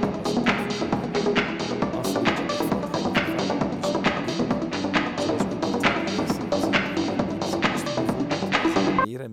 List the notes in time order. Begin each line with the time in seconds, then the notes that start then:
0.03 G#3, kick, closed hi-hat
0.14 E4, closed hi-hat
0.25 E1 G#4, open hi-hat
0.36 E1 B3, closed hi-hat
0.48 G#3, kick, clap, closed hi-hat
0.59 E1 G#4, closed hi-hat
0.70 G#3, open hi-hat
0.81 D1 E4, closed hi-hat
0.92 G#4, kick, closed hi-hat
1.04 B3, closed hi-hat
1.15 E1 G#3, clap, open hi-hat
1.26 E1 G#4, closed hi-hat
1.37 G#3, kick, clap, closed hi-hat
1.48 E4, closed hi-hat
1.59 E1 G#4, open hi-hat
1.71 E1 B3, closed hi-hat
1.82 D5, kick, closed hi-hat
1.93 E4, closed hi-hat
2.04 G1 G3, open hi-hat
2.15 G1 D4, closed hi-hat
2.27 E4, kick, clap, closed hi-hat
2.38 G1 B3, closed hi-hat
2.49 D5, open hi-hat
2.60 E1 E4
2.72 G3, kick, closed hi-hat
2.83 D4, closed hi-hat
2.94 G1 E4, open hi-hat
3.05 G1 B3, closed hi-hat
3.16 D5, kick, clap, closed hi-hat
3.27 E4, closed hi-hat
3.39 G1 G3, open hi-hat
3.50 G1 D4, closed hi-hat
3.61 E4, kick, closed hi-hat
3.72 B3, closed hi-hat
3.83 G1 D5, open hi-hat
3.95 G1 E4, closed hi-hat
4.06 G3, kick, clap, closed hi-hat
4.17 G1 D4, closed hi-hat
4.28 E4, open hi-hat
4.39 E1 B3
4.50 D5, kick, closed hi-hat
4.62 E4, closed hi-hat
4.73 G1 G3, clap, open hi-hat
4.84 G1 D4, closed hi-hat
4.95 E4, kick, clap, closed hi-hat
5.06 B3, closed hi-hat
5.18 G1 D5, open hi-hat
5.29 G1 E4, closed hi-hat
5.40 G3, kick, closed hi-hat
5.51 D4, closed hi-hat
5.62 G1 E4, open hi-hat
5.74 G1 B3, closed hi-hat
5.85 D5, kick, clap, closed hi-hat
5.96 G1 E4, closed hi-hat
6.07 G3, open hi-hat
6.18 E1 D4
6.30 E4, kick, closed hi-hat
6.41 B3, closed hi-hat
6.52 G1 D5, open hi-hat
6.63 G1 E4, closed hi-hat
6.74 G3, kick, clap, closed hi-hat
6.86 D4, closed hi-hat
6.97 G1 E4, open hi-hat
7.08 G1 B3, closed hi-hat
7.19 D5, kick, closed hi-hat
7.30 E4, closed hi-hat
7.42 G1 G3, open hi-hat
7.53 G1 D4, closed hi-hat
7.64 E4, kick, clap, closed hi-hat
7.75 G1 B3, closed hi-hat
7.86 D5, open hi-hat
7.97 E1 E4, closed hi-hat
8.09 G3, kick, closed hi-hat
8.20 D4, closed hi-hat
8.31 G1 D4, clap, open hi-hat
8.42 G1 G3, closed hi-hat
8.53 B3, clap, closed hi-hat
8.65 E4, closed hi-hat
8.76 G2 G3, open hi-hat
8.87 G1 E4, closed hi-hat
8.98 A2 E3 G3 C5